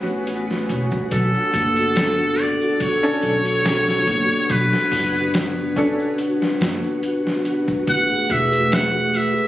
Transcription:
0.00 0.66 A1 medium
0.00 1.07 A3 medium
0.00 1.09 B3 medium
0.00 1.10 C#4 medium
0.00 1.10 F#4 medium
0.00 9.47 F#4 medium
0.00 0.24 B4 loud
0.00 1.07 B4 medium
0.00 1.07 C#5 medium
0.00 1.07 G#5 medium
0.07 shaker medium
0.26 closed hi-hat medium
0.26 shaker medium
0.49 snare soft
0.49 shaker soft
0.69 0.90 E1 medium
0.69 closed hi-hat medium
0.91 kick loud
0.91 shaker medium
1.11 1.32 B1 loud
1.11 7.84 B3 medium
1.11 7.84 D4 medium
1.11 4.46 A4 medium
1.11 2.42 A4 loud
1.11 kick loud
1.11 closed hi-hat medium
1.11 shaker medium
1.34 shaker soft
1.54 2.57 F#1 medium
1.54 kick medium
1.54 closed hi-hat medium
1.76 closed hi-hat soft
1.76 shaker medium
1.95 snare loud
1.95 closed hi-hat medium
1.95 shaker medium
2.18 shaker soft
2.38 2.82 D5 loud
2.38 closed hi-hat medium
2.61 shaker medium
2.80 4.53 C#5 loud
2.80 kick loud
2.80 closed hi-hat medium
2.80 shaker medium
3.03 3.31 C#4 loud
3.03 3.32 D4 medium
3.03 3.32 A4 loud
3.03 shaker soft
3.22 4.04 B1 medium
3.22 closed hi-hat medium
3.45 closed hi-hat soft
3.45 shaker medium
3.64 snare loud
3.64 closed hi-hat medium
3.64 shaker medium
3.87 snare medium
3.87 shaker soft
4.07 4.27 F#1 medium
4.07 kick loud
4.07 closed hi-hat medium
4.30 shaker medium
4.49 4.70 B1 loud
4.49 9.47 B4 medium
4.49 5.35 B4 loud
4.49 kick loud
4.49 closed hi-hat medium
4.49 shaker medium
4.73 snare medium
4.73 shaker soft
4.92 5.95 F#1 medium
4.92 kick medium
4.92 open hi-hat medium
5.15 closed hi-hat soft
5.15 shaker medium
5.34 snare loud
5.34 closed hi-hat medium
5.34 shaker medium
5.56 shaker soft
5.76 6.06 C#4 medium
5.76 6.07 D4 medium
5.76 6.07 A4 medium
5.76 kick medium
5.76 closed hi-hat medium
5.99 shaker medium
6.18 closed hi-hat medium
6.18 shaker medium
6.41 snare medium
6.41 shaker soft
6.61 6.81 F#1 medium
6.61 snare loud
6.61 closed hi-hat medium
6.84 shaker medium
7.03 closed hi-hat medium
7.03 shaker medium
7.27 snare soft
7.27 shaker soft
7.45 closed hi-hat medium
7.68 kick medium
7.68 shaker medium
7.87 8.08 A1 medium
7.87 9.47 A3 medium
7.87 9.47 G#4 medium
7.87 9.47 E5 medium
7.87 8.33 F#5 loud
7.87 kick loud
7.87 closed hi-hat medium
7.87 shaker medium
8.11 shaker soft
8.30 9.33 E1 medium
8.30 8.76 E5 loud
8.30 kick medium
8.30 closed hi-hat medium
8.53 closed hi-hat soft
8.53 shaker medium
8.72 9.18 F#5 loud
8.72 snare loud
8.72 closed hi-hat medium
8.72 shaker medium
8.95 shaker soft
9.14 9.47 E5 loud
9.14 closed hi-hat medium
9.38 shaker medium

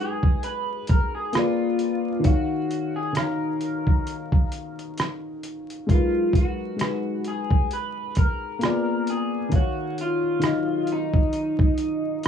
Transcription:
0.00 1.35 F#3 medium
0.00 1.36 G#3 medium
0.00 1.36 D#4 medium
0.00 0.79 F#4 medium
0.00 0.44 G#4 loud
0.00 0.80 G#4 medium
0.00 1.36 A#4 medium
0.00 1.36 B4 medium
0.23 kick medium
0.43 0.86 B4 loud
0.43 closed hi-hat medium
0.87 1.14 A#4 loud
0.87 kick medium
0.87 closed hi-hat medium
1.15 1.35 G#4 medium
1.32 2.08 A#3 medium
1.32 2.09 F4 medium
1.32 2.21 F4 medium
1.32 2.10 G#4 medium
1.32 cross-stick loud
1.32 closed hi-hat medium
1.37 2.10 B4 medium
1.37 2.11 D5 medium
1.79 closed hi-hat medium
2.19 2.87 D#3 medium
2.19 2.88 D#4 medium
2.19 2.89 F#4 medium
2.24 2.98 F#4 medium
2.24 2.90 C#5 medium
2.24 2.90 F5 medium
2.24 kick loud
2.24 closed hi-hat medium
2.71 closed hi-hat medium
2.96 3.16 G#4 medium
3.13 4.41 D#3 medium
3.13 4.42 D#4 medium
3.13 4.43 F#4 medium
3.13 5.39 A#4 medium
3.13 closed hi-hat medium
3.17 4.44 C#5 medium
3.17 4.44 F5 medium
3.17 cross-stick loud
3.61 closed hi-hat medium
3.87 kick medium
4.07 closed hi-hat medium
4.32 kick medium
4.52 closed hi-hat medium
4.79 closed hi-hat soft
4.97 cross-stick loud
4.97 closed hi-hat medium
5.43 closed hi-hat medium
5.70 closed hi-hat soft
5.87 6.54 F#3 medium
5.87 6.53 G#3 medium
5.87 6.53 D#4 medium
5.87 kick loud
5.87 closed hi-hat medium
5.91 6.32 F4 medium
5.91 6.55 A#4 medium
5.91 6.56 B4 medium
6.33 7.29 F#4 medium
6.33 kick loud
6.33 closed hi-hat medium
6.76 8.05 G#3 medium
6.76 8.06 D#4 medium
6.76 8.07 F#4 medium
6.76 closed hi-hat medium
6.81 8.07 G#4 medium
6.81 8.08 B4 medium
6.81 cross-stick loud
7.24 7.69 G#4 medium
7.24 closed hi-hat medium
7.51 kick medium
7.71 8.18 B4 medium
7.71 closed hi-hat medium
8.15 9.10 A#4 loud
8.15 kick medium
8.15 closed hi-hat medium
8.59 9.35 A#3 medium
8.59 9.36 F4 medium
8.59 9.36 G#4 medium
8.59 closed hi-hat medium
8.63 9.37 B3 medium
8.63 9.38 D5 medium
8.63 cross-stick loud
9.07 9.55 G#4 medium
9.07 closed hi-hat medium
9.49 10.16 D#3 medium
9.49 10.16 D#4 medium
9.49 10.17 F5 medium
9.49 kick loud
9.49 closed hi-hat medium
9.54 10.18 F#4 medium
9.54 9.96 F#4 medium
9.54 10.19 C#5 medium
9.98 10.93 F4 medium
9.98 closed hi-hat medium
10.39 11.68 D#3 medium
10.39 11.69 D#4 medium
10.39 11.70 F4 medium
10.39 closed hi-hat loud
10.44 11.71 F#3 medium
10.44 11.72 D#5 medium
10.44 cross-stick loud
10.87 closed hi-hat medium
10.92 12.28 D#4 medium
11.14 kick medium
11.33 closed hi-hat medium
11.59 kick medium
11.78 closed hi-hat medium
12.23 closed hi-hat medium

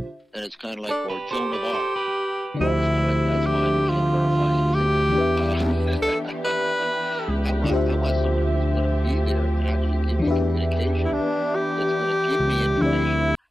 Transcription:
0.89 1.06 D4 medium
0.89 1.09 A4 medium
1.10 1.30 G4 medium
1.10 1.30 B4 medium
1.31 2.55 G4 medium
1.31 1.51 A4 medium
1.31 1.51 C5 medium
1.53 1.73 B4 medium
1.53 1.73 D5 medium
1.73 1.94 A4 medium
1.73 1.94 C5 medium
1.96 2.56 G4 medium
1.96 2.56 B4 medium
2.54 5.08 D3 medium
2.54 5.09 D4 medium
2.59 5.17 D2 loud
2.59 5.10 F3 medium
2.59 5.12 F3 medium
2.59 5.12 C4 medium
2.59 3.48 E4 loud
2.59 13.35 G4 medium
2.59 5.11 G4 medium
2.59 5.12 E5 medium
2.63 5.12 C5 medium
2.63 2.69 D#5 medium
2.72 5.17 E5 medium
3.46 3.90 G4 medium
3.89 4.76 F4 medium
4.75 5.74 G4 loud
5.09 7.63 E3 medium
5.09 7.64 D4 medium
5.14 5.96 E2 loud
5.14 7.67 E3 medium
5.14 7.67 B3 medium
5.14 7.67 D4 medium
5.14 7.66 G4 medium
5.14 7.67 B4 medium
5.21 7.69 E5 medium
6.01 6.09 C#2 medium
6.01 6.18 A4 loud
6.45 7.35 B4 loud
7.28 7.66 C#2 medium
7.64 10.18 D3 medium
7.64 10.19 D4 medium
7.69 10.21 D2 loud
7.69 10.22 F3 medium
7.69 10.22 C4 medium
7.69 10.20 F4 medium
7.69 10.21 G4 medium
7.69 10.22 E5 medium
7.73 10.23 C5 medium
7.73 10.24 E5 medium
10.19 12.73 E3 medium
10.19 12.75 D4 medium
10.25 11.07 E2 loud
10.25 12.77 E3 medium
10.25 12.77 B3 medium
10.25 12.77 D4 medium
10.25 10.31 F#4 medium
10.25 12.78 B4 medium
10.31 12.79 G4 medium
10.31 12.79 E5 medium
11.05 11.14 E4 medium
11.11 11.19 C#2 medium
11.11 11.57 D4 medium
11.55 12.84 G4 loud
12.39 12.77 C#2 medium
12.75 13.35 D3 medium
12.75 13.35 D4 medium
12.79 13.35 D2 loud
12.79 13.35 F3 medium
12.79 13.35 C4 medium
12.79 13.35 E4 medium
12.79 13.35 E4 loud
12.79 13.35 G4 medium
12.84 13.35 C4 medium
12.84 12.90 D5 medium
12.93 13.35 E5 medium

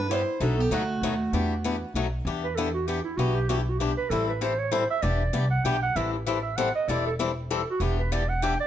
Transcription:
0.00 0.22 G2 medium
0.00 0.11 D4 medium
0.00 0.11 B4 medium
0.09 0.21 C3 medium
0.09 0.21 G3 medium
0.09 0.21 B3 medium
0.09 0.40 E4 medium
0.09 0.21 E4 medium
0.09 0.21 G4 medium
0.09 0.42 C5 medium
0.40 0.65 B1 loud
0.40 0.60 B2 medium
0.40 0.60 F#3 medium
0.40 0.60 A3 medium
0.40 0.59 D4 medium
0.40 0.60 D#4 medium
0.40 0.60 F#4 medium
0.40 0.60 A4 medium
0.57 0.70 B3 medium
0.57 0.73 G4 medium
0.70 0.97 D2 medium
0.70 0.82 B2 medium
0.70 0.82 F#3 medium
0.70 1.91 A3 medium
0.70 0.82 A3 medium
0.70 0.82 D#4 medium
0.70 0.82 F#4 medium
0.70 1.92 F#4 medium
1.01 1.28 D#2 medium
1.01 1.13 B2 medium
1.01 1.13 F#3 loud
1.01 1.13 A3 medium
1.01 1.14 D#4 medium
1.01 1.13 F#4 loud
1.33 1.82 E2 medium
1.33 1.52 E3 medium
1.33 1.52 B3 medium
1.33 1.52 D4 medium
1.33 1.53 G4 medium
1.64 1.75 E3 medium
1.64 1.75 B3 medium
1.64 1.75 D4 loud
1.64 1.75 G4 medium
1.94 2.19 B1 medium
1.94 2.06 B2 medium
1.94 2.06 F#3 medium
1.94 2.06 A3 medium
1.94 2.06 D#4 medium
1.94 2.06 F#4 medium
2.25 2.99 E2 medium
2.25 2.45 E3 medium
2.25 2.45 B3 medium
2.25 2.46 D4 medium
2.25 2.46 G4 medium
2.44 2.57 B4 medium
2.55 2.67 E3 medium
2.55 2.68 B3 medium
2.55 2.68 D4 loud
2.55 2.68 G4 medium
2.55 2.73 A4 medium
2.74 2.89 F#4 medium
2.87 2.98 E3 medium
2.87 2.98 B3 medium
2.87 2.98 D4 medium
2.87 3.04 G4 medium
2.87 2.99 G4 medium
3.04 3.18 E4 medium
3.17 3.92 B1 medium
3.17 3.38 E3 medium
3.17 3.38 B3 medium
3.17 3.38 D4 medium
3.17 3.36 F#4 medium
3.17 3.38 G4 medium
3.35 3.50 G4 medium
3.49 3.60 E3 medium
3.49 3.60 B3 medium
3.49 3.60 D4 medium
3.49 3.60 F#4 medium
3.49 3.60 G4 medium
3.58 3.71 E4 medium
3.69 3.80 F#4 medium
3.79 3.90 E3 medium
3.79 3.91 B3 medium
3.79 3.91 D4 medium
3.79 3.97 G4 medium
3.79 3.91 G4 medium
3.97 4.11 B4 loud
4.10 4.84 A1 loud
4.10 4.30 E3 medium
4.10 4.30 G3 medium
4.10 4.31 C4 medium
4.10 4.31 E4 medium
4.10 4.28 A4 medium
4.10 4.31 A4 medium
4.28 4.43 B4 medium
4.41 4.52 E3 medium
4.41 4.52 G3 medium
4.41 4.52 C4 medium
4.41 4.52 E4 medium
4.41 4.52 A4 medium
4.41 4.60 C5 medium
4.58 4.73 C#5 medium
4.71 4.82 E3 medium
4.71 4.82 G3 medium
4.71 4.83 C4 medium
4.71 4.83 E4 loud
4.71 4.83 A4 medium
4.71 4.90 C5 medium
4.90 5.04 E5 loud
5.02 5.28 E1 loud
5.02 5.22 E3 medium
5.02 5.22 B3 medium
5.02 5.22 D4 medium
5.02 5.22 G4 medium
5.02 5.50 D5 medium
5.33 5.60 C2 medium
5.33 5.44 E3 medium
5.33 5.44 B3 medium
5.33 5.44 D4 medium
5.33 5.44 G4 loud
5.51 5.66 F#5 medium
5.64 5.91 B1 medium
5.64 5.75 E3 medium
5.64 5.76 B3 medium
5.64 5.76 D4 medium
5.64 5.76 G4 medium
5.64 5.82 G5 medium
5.83 5.97 F#5 loud
5.96 6.70 A1 loud
5.96 6.15 E3 medium
5.96 6.15 G3 medium
5.96 6.15 C4 medium
5.96 6.15 E4 medium
5.96 6.16 A4 medium
5.96 6.12 E5 medium
6.13 6.27 G4 soft
6.25 6.37 E3 medium
6.25 6.37 G3 medium
6.25 6.37 C4 medium
6.25 6.37 E4 medium
6.25 6.38 A4 loud
6.25 6.42 B4 medium
6.43 6.58 E5 medium
6.57 6.68 E3 medium
6.57 6.68 G3 medium
6.57 6.68 C4 medium
6.57 6.68 E4 medium
6.57 6.68 A4 medium
6.57 6.75 F#5 medium
6.75 6.90 D#5 loud
6.88 7.62 E1 medium
6.88 7.07 E3 medium
6.88 7.08 G3 medium
6.88 7.08 C4 medium
6.88 7.08 E4 medium
6.88 7.08 A4 medium
6.88 7.06 D5 medium
7.07 7.14 A4 medium
7.19 7.30 E3 medium
7.19 7.30 G3 medium
7.19 7.30 C4 medium
7.19 7.30 E4 medium
7.19 7.30 A4 medium
7.50 7.61 E3 medium
7.50 7.61 G3 medium
7.50 7.61 C4 medium
7.50 7.61 E4 medium
7.50 7.67 A4 medium
7.50 7.61 A4 loud
7.70 7.84 F#4 medium
7.80 8.54 E1 medium
7.80 8.00 E3 medium
7.80 8.00 B3 medium
7.80 8.00 D4 medium
7.80 8.00 G4 medium
7.80 7.99 G4 medium
7.99 8.14 B4 medium
8.12 8.22 E3 medium
8.12 8.22 B3 medium
8.12 8.22 D4 medium
8.12 8.23 G4 loud
8.12 8.30 D5 medium
8.29 8.44 F#5 medium
8.42 8.53 E3 medium
8.42 8.53 B3 medium
8.42 8.53 D4 medium
8.42 8.53 G4 medium
8.42 8.59 G5 medium
8.60 8.66 D5 medium

